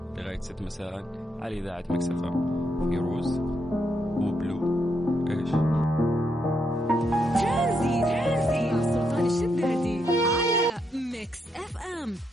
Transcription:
1.89 upright piano F2
2.35 upright piano C3
2.80 upright piano F3
3.25 upright piano C3
3.71 upright piano G#3
4.16 upright piano C3
4.62 upright piano F3
5.07 upright piano C3
5.53 upright piano D#2
5.98 upright piano A#2
6.44 upright piano D#3
6.89 upright piano A#2 A#5
7.12 upright piano G#5
7.35 upright piano G3 G5
7.57 upright piano F5
7.80 upright piano A#2
8.03 upright piano D#5
8.25 upright piano D#3 C#5
8.48 upright piano D#5
8.71 upright piano A#2
9.17 upright piano F3
9.63 upright piano C4
10.08 upright piano F4, violin section A#4

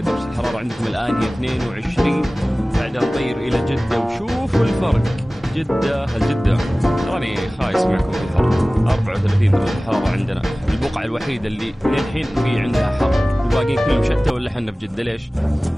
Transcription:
0.06 upright piano A3 C4 D4 F4 A4, brush sweep, snare
0.44 snare
0.70 snare
0.82 brush sweep, snare
1.08 upright piano A3 C4 D4 F4 A4
1.21 snare
1.46 snare
1.59 upright bass C3, brush sweep, snare
1.85 upright bass F3
1.97 upright bass F3, upright piano A#3 C4 D4 F4 G#4, snare
2.23 upright bass D3, snare
2.36 brush sweep, snare
2.74 upright bass D3, snare
3.00 upright piano A#3 D4 D#4 F4 G4, snare
3.12 brush sweep, snare
3.51 upright bass C3, upright piano A#3 D4 D#4 F4 G4, snare
3.76 upright bass A2, snare
3.90 upright bass A#2, brush sweep, snare
4.15 upright bass D2
4.28 upright bass F2, snare
4.53 upright bass A#2, upright piano G3 A#3 D4 E4 G4, snare
4.66 upright bass A2, brush sweep, snare
4.92 upright bass A#2
5.05 upright bass C3, snare
5.30 upright bass D3, snare
5.43 upright bass C#3, brush sweep, snare
5.69 upright piano G3 A#3 C#4 E4 A4
5.81 snare
6.07 snare
6.20 upright bass A2, upright piano F3 A3 C4 D4 F4, brush sweep, snare
6.45 upright bass A#2
6.58 upright bass C3, snare
6.84 upright bass C#3, upright piano F3 A3 C4 D4 F4, snare
6.97 upright bass D3, brush sweep, snare
7.36 snare
7.61 upright bass F3, snare
7.74 upright piano F#3 A#3 C#4 D#4 F4, upright bass F#3, brush sweep, snare
7.99 upright bass D#3
8.12 upright bass C#3, snare
8.38 upright bass B2, upright piano G#3 A#3 C4 D#4 F#4
8.51 upright bass C3, brush sweep, snare
8.76 upright bass A#2
8.89 upright bass A2, snare
9.15 upright bass G2, snare
9.27 brush sweep, snare
9.53 upright piano G3 A#3 C4 D4 F4
9.66 snare
9.91 upright piano G3 B3 D4 D#4 F4, snare
10.05 upright bass B2, brush sweep, snare
10.43 upright bass D3, snare
10.68 upright bass D#3, snare
10.81 brush sweep, snare
11.20 snare
11.59 brush sweep, snare
11.84 upright piano A3 C4 D4 D#4 G4
11.97 snare
12.22 snare
12.34 upright bass A#1, upright piano C4 D4 F4 G4, brush sweep, kick, snare
12.73 upright bass C2, upright piano D#5, kick, snare, hi-hat pedal
12.99 upright piano C4 D4 F4 G4 C#5, snare
13.11 upright bass G1, upright piano D5, brush sweep, kick, snare
13.39 upright piano F4
13.50 upright bass A1, upright piano A#4, kick, snare, hi-hat pedal
13.76 upright piano D5, snare
13.88 upright bass G#1, upright piano A#3 B3 D#4 F#4 C#5, brush sweep, kick, snare
14.15 upright piano B4
14.27 upright bass B1, kick, snare, hi-hat pedal

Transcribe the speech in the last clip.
درجة الحرارة عندكم الآن هي 22 بعدها نطير إلى جدة وشوفوا الفرق. جدة هل جدة؟ تراني خايس معكم في الحر. 34 درجة الحرارة عندنا. البقعة الوحيدة اللي للحين في عندها حر. الباقيين كلهم شتى ولا حنا في جدة؟ ليش؟